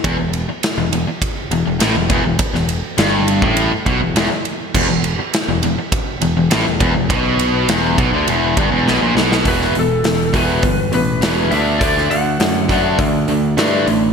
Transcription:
<<
  \new Staff \with { instrumentName = "Lead electric guitar" } { \time 4/4 \key e \minor \tempo 4 = 102 r1 | r1 | r1 | r1 |
b'8 a'4 b'4 b'4 e''8 | d''8 fis''4. r2 | }
  \new Staff \with { instrumentName = "Distorted electric guitar" } { \clef bass \time 4/4 \key e \minor e,16 e,8 r8 e,16 e,16 r8. e,16 e,16 a,16 e,16 e,16 e,16 | r16 e,8 r16 g,8. a,8 r16 b,16 e,16 e,16 r8. | e,16 e,8 r8 e,16 e,16 r8. e,16 e,16 a,16 e,16 e,16 e,16 | b,4 e,8 b,16 d16 e,8 g,16 e,16 b,16 ais,16 b,8 |
<e, b, e>8 <e, b,>8 <e, b,>8 <e, b, e>8 <e, b,>8 <e, b,>8 <e, b, e>8 <d a d'>8 | <d a d'>8 <d a>8 <d a>8 <d a d'>8 <d a>8 <d a>8 <d a d'>8 <d a>8 | }
  \new Staff \with { instrumentName = "Overdriven electric guitar" } { \clef bass \time 4/4 \key e \minor e,16 e,8 r8 e,16 e,16 r8. e,16 e,16 a,16 e,16 e,16 e,16 | r16 e,8 r16 g,8. a,8 r16 b,16 e,16 e,16 r8. | e,16 e,8 r8 e,16 e,16 r8. e,16 e,16 a,16 e,16 e,16 e,16 | b,4 e,8 b,16 d16 e,8 g,16 e,16 b,16 ais,16 b,8 |
<e, b, e>8 <e, b,>8 <e, b,>8 <e, b, e>8 <e, b,>8 <e, b,>8 <e, b, e>8 <d a d'>8 | <d a d'>8 <d a>8 <d a>8 <d a d'>8 <d a>8 <d a>8 <d a d'>8 <d a>8 | }
  \new Staff \with { instrumentName = "Picked electric bass" } { \clef bass \time 4/4 \key e \minor e,,16 e,,8 r8 e,,16 e,,16 r8. e,,16 e,,16 a,,16 e,,16 e,,16 e,,16 | r16 e,,8 r16 g,,8. a,,8 r16 b,,16 e,,16 e,,16 r8. | e,,16 e,,8 r8 e,,16 e,,16 r8. e,,16 e,,16 a,,16 e,,16 e,,16 e,,16 | b,,4 e,,8 b,,16 d,16 e,,8 g,,16 e,,16 b,,16 ais,,16 b,,8 |
e,,8 e,,8 e,,8 e,,8 g,,8 a,,8 e,,8 d,8 | d,8 d,8 fis,4 d,4 g,8 a,,8 | }
  \new DrumStaff \with { instrumentName = "Drums" } \drummode { \time 4/4 <bd cymr>8 cymr8 <cymr sn>8 cymr8 <bd cymr>8 cymr8 <cymr sn>8 <bd cymr>8 | <bd cymr>16 sn16 cymr8 <cymr sn>8 cymr16 bd16 cymr8 <bd cymr>8 <cymr sn>8 cymr8 | <cymc bd>8 cymr8 <cymr sn>8 cymr8 <bd cymr>8 cymr8 <cymr sn>8 <bd cymr>8 | <bd cymr>8 cymr8 <cymr sn>8 <bd cymr>8 cymr8 <bd cymr>8 sn8 sn16 sn16 |
<hho bd>16 sn16 hho8 <hho sn>8 <hho bd>8 <hho bd>8 hho8 <hho sn>8 hho8 | <hho bd>16 sn16 hho8 <hho sn>8 <hho bd sn>8 <hho bd>8 hho8 <hho sn>8 hho8 | }
>>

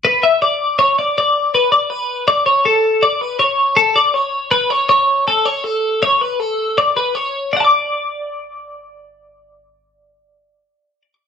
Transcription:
\new Staff \with { instrumentName = "Clean electric guitar" } { \time 5/4 \key b \dorian \tempo 4 = 160 b'8 e''8 d''4 cis''8 d''8 d''4 b'8 d''8 | b'4 d''8 cis''8 a'4 d''8 b'8 cis''4 | a'8 d''8 cis''4 b'8 cis''8 cis''4 a'8 cis''8 | a'4 cis''8 b'8 a'4 d''8 b'8 cis''4 |
<d'' fis'' a'' d'''>1~ <d'' fis'' a'' d'''>4~ | <d'' fis'' a'' d'''>1~ <d'' fis'' a'' d'''>4 | }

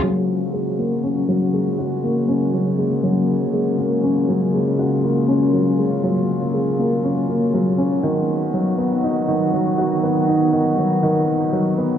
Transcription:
<<
  \new Staff \with { instrumentName = "String quartet" } { \time 4/4 \key fis \major \tempo 4 = 120 << { fis'1~ | fis'1 | eis'1~ | eis'1 |
fis'1~ | fis'1 | } \\ { <cis gis ais>1~ | <cis gis ais>1~ | <cis gis ais>1~ | <cis gis ais>1 |
<dis fis b>1~ | <dis fis b>1 | } >> }
  \new Staff \with { instrumentName = "Upright piano" } { \clef bass \time 4/4 \key fis \major fis8 r8 gis8 ais8 cis'8 fis8 gis8 fis'8 | ais8 cis'8 fis8 gis8 fis8 r8 gis8 ais8 | cis'8 fis8 gis8 fis'8 ais8 cis'8 fis8 gis8 | fis8 r8 gis8 ais8 cis'8 ais8 fis8 cis'8 |
dis8 r8 fis8 b8 dis'8 dis8 fis8 fis'8 | b8 dis'8 dis8 fis8 dis8 r8 fis8 b8 | }
>>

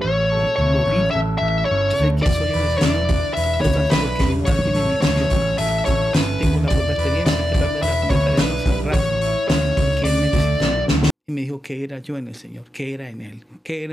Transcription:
<<
  \new Staff \with { instrumentName = "Lead electric guitar" } { \time 4/4 \key a \mixolydian \tempo 4 = 108 cis''4 cis''4 e''8 e''8 cis''8. r16 | d''4 d''4 e''8 cis''8 b'8. r16 | cis''4 cis''4 e''8 cis''8 b'8. r16 | d''4 d''4 e''8 cis''8 b'8. r16 |
cis''4 cis''4 d''4. r8 | }
  \new Staff \with { instrumentName = "Clean electric guitar" } { \time 4/4 \key a \mixolydian a,8 a'8 e'8 cis'8 a'8 e'8 cis'8 a8 | e8 b'8 e'8 d'8 b'8 e'8 d'8 g8 | a,8 a'8 e'8 cis'8 a'8 e'8 cis'8 a8 | e8 b'8 e'8 d'8 b'8 e'8 d'8 g8 |
a,8 e'8 cis'8 a8 d8 a8 fis8 d8 | }
  \new Staff \with { instrumentName = "Picked electric bass" } { \clef bass \time 4/4 \key a \mixolydian a,,4 d,8 a,,8 a,,8 a,,8 g,,8 d,8 | e,,8 e,,8 e,,4 e,,8 d,8 b,,8 e,,8 | a,,4 d,8 a,,8 a,,8 a,,8 g,,8 dis,8 | e,,8 e,,8 e,,4 e,,8 d,8 b,,8 b,,8 |
a,,4 d,8 cis,8 d,8 d,8 b,,8 d,8 | }
  \new DrumStaff \with { instrumentName = "Drums" } \drummode { \time 4/4 r4 r4 r4 r4 | <hho bd>8 hho8 <hho sn>8 <hho bd>8 hho8 <hho bd>8 <hho sn>8 <hho bd sn>8 | <hho bd>8 hho8 <hho sn>16 sn16 <hho bd>8 hho8 <hho bd>8 <hho sn>8 <hho bd>8 | <hho bd>8 hho8 <hho sn>8 <hho bd>8 hho8 <hho bd>8 <hho sn>8 <hho bd>8 |
<hho bd>8 hho8 <hho sn>8 <hho bd>8 hho8 <hho bd>8 sn8 sn16 sn16 | }
>>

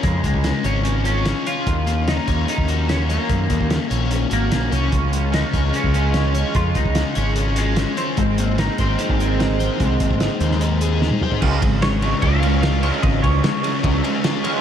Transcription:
<<
  \new Staff \with { instrumentName = "Clean electric guitar" } { \time 4/4 \key des \major \tempo 4 = 148 aes8 aes4 des'4 des'4 f'8~ | f'4 ees'4 ees'4 des'8 bes8~ | bes4 r4. bes4 des'8~ | des'4 ees'4 des'8 des'4 r8 |
f'8 ees'4 des'4 aes4 c'8~ | c'4 ees'8 c'2~ c'8~ | c'2. r4 | r4 des''4 f''4 f''4 |
ees''8 des''2. r8 | }
  \new Staff \with { instrumentName = "Overdriven electric guitar" } { \time 4/4 \key des \major <des des' f' des''>8 aes8 des'8 des''8 des'8 f'8 des'8 des''8 | ees8 bes8 des'8 des''8 des'8 ges'8 des'8 des''8 | ees8 bes8 des'8 des''8 des'8 ges'8 des'8 des''8 | des8 aes8 des'8 des''8 des'8 f'8 des'8 des''8 |
des8 aes8 des'8 des''8 des'8 f'8 des'8 des''8 | aes8 bes8 ees'8 c''8 ees'8 aes'8 ees'8 c''8 | aes8 bes8 ees'8 c''8 ees'8 aes'8 ees'8 c''8 | des4 aes8 des'8 f'8 des'8 f'8 des''8 |
des4 aes8 des'8 f'8 des'8 f'8 des''8 | }
  \new Staff \with { instrumentName = "Overdriven electric guitar" } { \time 4/4 \key des \major r1 | r1 | r1 | <aes des' f'>1~ |
<aes des' f'>1 | <ees aes c'>1~ | <ees aes c'>1 | <aes des' f'>8 <aes des'>8 <aes des'>8 <aes des'>8 <aes des'>8 <aes des'>8 <aes des'>8 <aes des' f'>8 |
<aes des'>8 <aes des'>8 <aes des'>8 <aes des'>8 <aes des'>8 <aes des'>8 <aes des'>8 <aes des' f'>8 | }
  \new Staff \with { instrumentName = "Picked electric bass" } { \clef bass \time 4/4 \key des \major f,8 des,16 des,8 r16 aes,,2 r8 | ees,4. ees,8 r16 ees,4.~ ees,16 | ges,8 ees,16 ees,8 r16 bes,,4 aes,,8 bes,,8 c,8 | des,4. des,8 r16 des,4.~ des,16 |
f,8 des,16 des,8 r16 aes,,2 r8 | aes,,4. aes,,8 r16 aes,,4.~ aes,,16 | c,8 aes,,16 aes,,8 r16 ees,2 r8 | des,8 aes,,4. des,2 |
aes,,8 des,8 r4 des,8 r4. | }
  \new DrumStaff \with { instrumentName = "Drums" } \drummode { \time 4/4 <hh bd>8 <hh bd>16 bd16 <hh sn>8 hh8 hh8 hh8 <hh sn>8 hh8 | <hh bd>8 hh8 <hh sn>8 <hh bd>8 hh16 bd16 hh8 <hh sn>8 hh8 | <hh bd>8 <hh bd>16 bd16 <hh sn>8 hh8 hh8 hh8 <hh sn>8 hh8 | <hh bd>8 hh8 <hh sn>8 <hh bd>8 hh16 bd16 hh8 <hh sn>8 hh8 |
<hh bd>8 <hh bd>16 bd16 <hh sn>8 hh8 hh8 hh8 <hh sn>8 hh8 | <hh bd>8 hh8 <hh sn>8 <hh bd>8 hh16 bd16 hh8 <hh sn>8 hh8 | <hh bd>8 <hh bd>16 bd16 <hh sn>8 hh16 sn16 hh8 hh8 sn16 tommh16 toml16 tomfh16 | <cymc bd>8 <bd cymr>8 <cymr sn>8 cymr8 <bd cymr>8 cymr8 <cymr sn>8 cymr8 |
<bd cymr>8 <bd cymr>8 <cymr sn>8 cymr8 <bd cymr>8 cymr8 <cymr sn>8 cymr8 | }
>>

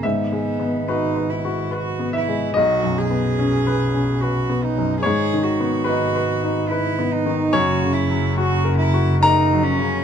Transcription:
<<
  \new Staff \with { instrumentName = "Cello" } { \time 3/4 \key b \major \tempo 4 = 72 b4 dis'8 e'8 fis'8 e'8 | fis'8 gis'4. fis'8 dis'8 | gis'8 fis'4. e'8 dis'8 | fis'8 e'8 fis'8 e'8 dis'8 cis'8 | }
  \new Staff \with { instrumentName = "Grand piano" } { \time 3/4 \key b \major e''4 b'4 r8 e''8 | dis''2. | cis''4 b'4 r4 | cis''2 ais''4 | }
  \new Staff \with { instrumentName = "Grand piano" } { \time 3/4 \key b \major \tuplet 3/2 { gis,8 gis8 b8 fis'8 b'8 fis'8 b'8 b8 gis8 } | \tuplet 3/2 { b,,8 fis,8 b8 cis'8 b'8 cis'8 b'8 b8 fis,8 } | \tuplet 3/2 { gis,8 dis8 b8 dis'8 b'8 dis'8 b'8 b8 dis8 } | \tuplet 3/2 { fis,8 cis8 fis8 fis'8 ais'8 fis'8 ais'8 fis8 cis8 } | }
  \new Staff \with { instrumentName = "Double bass" } { \clef bass \time 3/4 \key b \major gis,,2. | b,,2. | gis,,2. | fis,,2. | }
>>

